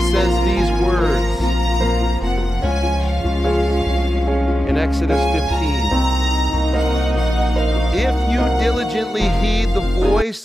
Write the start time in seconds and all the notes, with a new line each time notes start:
Already playing: A#1 C3 F3 A#3 C4 F4 C6
0.15 A#2 F3 A#3 C4 F4 A#4 C5 A#5
0.36 A#3 C4 F4
0.56 G#1 F3 A#3 C4 F4 G#5
0.97 F4 A#4 C5 A#5
1.18 A#3 C4 F4
1.38 A#1 F3 A#3 C4 F4 A#5
1.80 A#2 F3 A#3 C4 F4 A#4 C5
2.01 A#3 C4 F4
2.21 F1 F3 A#3 C4 F#5
2.62 C#2 C#3 F3 G#3 C#4 F4 G#5
2.83 G#3 C#4 F4
3.05 F5
3.24 C#2 G#3 C#4 F4
3.44 C#3 F3 G#3 C#4 F4 G#4 C#5 F5
3.66 G#3 C#4 F4
3.86 C2 F3 G#3 C#4 F4
4.27 C#4 G#4 C#5 F5
4.47 G#3 C#4 F4
4.67 C#2 F3 G#3 C#4 F4
5.09 C#3 F3 G#3 C#4 F4 G#4 C#5 F5 G#5
5.29 G#3 C#4 F4
5.49 C#2 F3 G#3 C#4 F4 A#5
5.90 C2 C3 D#3 A#3 C4 D#4 F#4
6.53 C2 A#3 D#4 F#4
6.73 C3 D#3 A#3 D#4 F#4 A#4 C5 D#5 F#5
6.93 A#3 D#4 F#4
7.14 A#1 D#3 A#3 D#4 F#4 F#5
7.55 A#4 C5 D#5 F5
7.76 A#3 D#4 F#4
7.96 C2 D#3 A#3 D#4 F#4 F#5
8.37 C3 D#3 A#3 D#4 F#4 A#4 C5 D#5
8.58 A#3 D#4 F#4
8.78 D#3 A#3 D#4 F#4
9.20 F1 F2 C3 D#3 F3 G#3 C4 F4 F5
9.40 D#3 G#3 C4 F4
9.63 F5
9.82 F1 D#3 G#3 C4 F4
10.02 F2 C3 D#3 G#3 C4 D#4 F4 G#4 G#5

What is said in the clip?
says these words in Exodus 15. If you diligently heed the voice